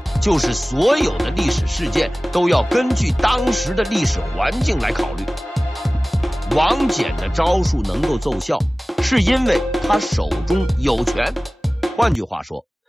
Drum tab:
HH |ox-ox-x-o-x-x-xx|x-o-x-x-x-x-x-x-|x-xxx-x-x-x----o|x-o-x-x-x-x-ox-o|
SD |----o----oo-o-oo|---oo--o----o-o-|-o--o----o------|---oo--o--------|
BD |-o--------------|o---------o----o|o---------o-----|o---------o--o--|

HH |x-xxx-xxxx-x--x-|x-o-x-x-x-x-o-x-|x-xxx-xxx-x-x-x-|x-o-x-x-x-x-x-x-|
SD |-o--o-oooo-o--o-|---oo--o-----oo-|-o--o-oooo--o-o-|---oo--o----o-o-|
BD |o---------------|o---------o-----|o---------o-----|o---------o----o|